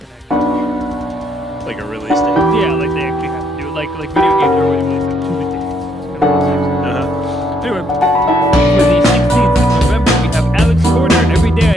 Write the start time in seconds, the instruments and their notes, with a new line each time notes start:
0.30 grand piano B1 B2 D4 F#4 B4 F#5
2.10 grand piano D4 F#4 B4 F#5
2.36 grand piano E2 E3 E4 G4 B4 G5
4.16 grand piano E4 G4 B4 G5
4.42 grand piano F#1 F#2 C#4 F#4 A#4 F#5
6.21 grand piano F#1 F#2 D4 F#4 A4 F#5
7.89 grand piano D5 F#5
8.02 grand piano F#4 F#5 A5
8.15 grand piano B5
8.28 grand piano E4 E5 F#5 A5
8.41 grand piano D5 F#5
8.53 fingered electric bass B1, grand piano D3 F#3 B3 D4 D5, kick, crash
8.79 grand piano D4 D5, closed hi-hat
9.04 fingered electric bass B1, snare, clap, closed hi-hat
9.30 fingered electric bass B1, grand piano B3 B4, closed hi-hat
9.55 fingered electric bass B1, grand piano B3 B4, kick, closed hi-hat
9.69 snare
9.81 fingered electric bass C#2, kick, closed hi-hat
10.06 fingered electric bass B1, snare, clap, closed hi-hat
10.32 fingered electric bass B1, closed hi-hat
10.58 fingered electric bass E2, kick, closed hi-hat
10.84 grand piano E3 G3 B3, closed hi-hat
11.10 fingered electric bass E2, snare, clap, closed hi-hat
11.36 fingered electric bass E2, kick, closed hi-hat
11.61 fingered electric bass E2, kick, closed hi-hat